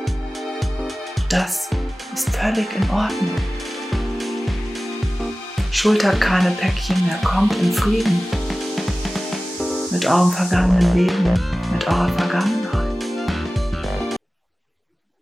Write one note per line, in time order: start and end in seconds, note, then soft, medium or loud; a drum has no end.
0.00 0.75 C4 loud
0.00 0.75 D#4 medium
0.00 2.61 F4 medium
0.00 0.75 G4 medium
0.00 0.75 A4 loud
0.00 1.72 A4 medium
0.00 2.60 G5 medium
0.00 riser medium
0.04 1.72 D#5 medium
0.04 kick medium
0.04 closed hi-hat medium
0.35 closed hi-hat medium
0.62 kick loud
0.62 closed hi-hat medium
0.79 0.88 C4 medium
0.79 0.88 D#4 medium
0.79 0.88 G4 medium
0.79 0.88 A4 loud
0.90 closed hi-hat medium
1.07 closed hi-hat soft
1.17 kick loud
1.17 closed hi-hat medium
1.34 closed hi-hat soft
1.39 closed hi-hat medium
1.72 1.86 C4 medium
1.72 4.82 C4 medium
1.72 1.86 D4 medium
1.72 1.86 F4 medium
1.72 1.86 A4 loud
1.72 kick medium
1.72 snare soft
1.72 open hi-hat soft
1.89 open hi-hat soft
1.98 4.75 A#3 medium
1.98 open hi-hat medium
2.17 open hi-hat soft
2.27 kick loud
2.27 snare soft
2.27 open hi-hat soft
2.44 open hi-hat soft
2.55 open hi-hat medium
2.59 4.81 A5 medium
2.72 3.93 D5 medium
2.72 open hi-hat soft
2.82 kick loud
2.82 snare medium
2.82 open hi-hat soft
2.99 open hi-hat soft
3.09 3.90 C4 medium
3.09 3.90 D4 medium
3.09 3.90 F4 medium
3.09 3.90 A4 loud
3.09 open hi-hat medium
3.27 open hi-hat soft
3.37 kick loud
3.37 snare medium
3.37 open hi-hat soft
3.55 open hi-hat soft
3.60 closed hi-hat medium
3.65 open hi-hat medium
3.71 open hi-hat medium
3.74 open hi-hat soft
3.82 open hi-hat soft
3.89 5.15 A#3 loud
3.89 5.15 D4 medium
3.89 5.15 F4 medium
3.89 9.43 F4 medium
3.89 5.15 G4 loud
3.89 kick loud
3.89 snare medium
3.89 open hi-hat soft
3.93 open hi-hat soft
4.10 open hi-hat soft
4.20 open hi-hat medium
4.37 open hi-hat soft
4.46 6.13 D#6 medium
4.46 kick loud
4.46 snare medium
4.46 open hi-hat soft
4.65 open hi-hat soft
4.70 9.43 G5 medium
4.75 open hi-hat medium
4.92 open hi-hat soft
5.03 kick loud
5.03 open hi-hat soft
5.20 5.28 A#3 medium
5.20 5.28 D4 medium
5.20 5.28 F4 medium
5.20 5.28 G4 loud
5.20 open hi-hat soft
5.58 kick loud
5.58 snare medium
5.58 open hi-hat soft
5.75 open hi-hat soft
5.80 closed hi-hat medium
5.86 open hi-hat medium
6.03 open hi-hat soft
6.13 6.27 A#3 medium
6.13 6.27 D4 medium
6.13 6.27 F4 medium
6.13 6.27 A4 loud
6.13 kick loud
6.13 snare medium
6.13 open hi-hat soft
6.30 open hi-hat soft
6.40 snare medium
6.40 open hi-hat medium
6.47 8.33 A#3 medium
6.58 open hi-hat soft
6.68 kick loud
6.68 snare medium
6.68 open hi-hat soft
6.85 open hi-hat soft
6.88 snare medium
6.88 open hi-hat soft
6.90 open hi-hat soft
6.93 open hi-hat soft
6.96 open hi-hat medium
7.04 open hi-hat soft
7.08 open hi-hat soft
7.23 kick loud
7.23 snare medium
7.23 open hi-hat soft
7.32 open hi-hat soft
7.50 8.30 A#3 medium
7.50 8.30 D4 medium
7.50 8.31 F4 medium
7.50 8.30 A4 loud
7.50 snare medium
7.50 open hi-hat soft
7.55 open hi-hat soft
7.59 open hi-hat medium
7.63 open hi-hat medium
7.68 open hi-hat soft
7.78 kick loud
7.78 snare medium
7.78 open hi-hat soft
7.95 open hi-hat soft
8.00 closed hi-hat medium
8.06 snare medium
8.06 open hi-hat medium
8.23 open hi-hat soft
8.32 9.56 C4 loud
8.32 9.56 D#4 medium
8.32 9.56 G4 medium
8.32 9.56 A4 loud
8.32 kick loud
8.32 snare loud
8.32 open hi-hat soft
8.50 snare medium
8.50 open hi-hat soft
8.61 open hi-hat medium
8.76 9.42 D#5 medium
8.76 snare medium
8.76 open hi-hat soft
8.87 9.43 A4 medium
8.87 kick loud
8.87 snare loud
8.87 open hi-hat soft
9.05 snare medium
9.15 snare loud
9.15 open hi-hat medium
9.33 snare medium
9.33 open hi-hat soft
9.60 9.68 C4 medium
9.60 9.69 D#4 medium
9.60 9.68 G4 medium
9.60 9.68 A4 loud
9.70 9.85 C4 medium
9.70 9.85 D#4 medium
9.70 9.85 G4 medium
9.70 9.85 A4 medium
10.53 10.95 A#1 loud
10.53 10.67 C4 medium
10.53 13.63 D4 medium
10.53 10.67 D4 medium
10.53 10.67 F4 medium
10.53 10.67 A4 loud
10.53 kick loud
10.53 open hi-hat soft
10.63 13.62 C5 medium
10.70 open hi-hat soft
10.81 open hi-hat medium
10.98 11.05 A#4 medium
10.98 open hi-hat soft
11.04 13.62 A5 medium
11.08 11.19 A#4 medium
11.08 snare loud
11.08 open hi-hat soft
11.25 11.34 A#1 loud
11.25 snare soft
11.25 open hi-hat soft
11.36 11.50 D2 medium
11.36 11.52 C5 medium
11.36 kick loud
11.36 open hi-hat medium
11.52 11.77 A#1 loud
11.52 open hi-hat soft
11.63 open hi-hat soft
11.81 open hi-hat soft
11.90 12.71 C4 medium
11.90 12.71 D4 medium
11.90 12.71 F4 medium
11.90 11.97 G4 medium
11.90 12.71 A4 loud
11.90 11.98 A#4 medium
11.90 12.35 D5 loud
11.90 kick medium
11.90 snare medium
11.90 open hi-hat medium
12.08 12.17 A#1 medium
12.08 open hi-hat soft
12.19 snare loud
12.19 open hi-hat soft
12.35 open hi-hat soft
12.41 closed hi-hat medium
12.46 snare soft
12.46 open hi-hat medium
12.63 open hi-hat soft
12.73 13.96 A#3 loud
12.73 13.96 D4 medium
12.73 14.16 F4 medium
12.73 13.96 F4 medium
12.73 13.96 G4 loud
12.73 12.90 D5 medium
12.73 kick loud
12.73 open hi-hat soft
12.90 14.16 D5 medium
12.90 open hi-hat soft
13.01 open hi-hat medium
13.18 13.28 F5 loud
13.18 open hi-hat soft
13.28 13.43 D#2 medium
13.28 snare loud
13.28 open hi-hat soft
13.46 snare soft
13.46 open hi-hat soft
13.55 13.67 D5 medium
13.55 kick loud
13.55 open hi-hat medium
13.72 13.82 D#2 loud
13.72 13.79 D5 medium
13.72 14.16 G5 medium
13.72 open hi-hat soft
13.83 13.98 G1 medium
13.83 open hi-hat soft
14.00 14.09 A#3 medium
14.00 14.09 D4 medium
14.00 14.09 F4 medium
14.00 14.09 G4 loud
14.00 open hi-hat soft
14.11 14.16 A#3 medium
14.11 14.16 D4 medium
14.11 14.16 F4 medium
14.11 14.16 G4 medium
14.11 open hi-hat medium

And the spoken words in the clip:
Auch das ist völlig in Ordnung. Schultert keine Päckchen mehr, kommt in Frieden mit eurem vergangenen Leben, mit eurer Vergangenheit.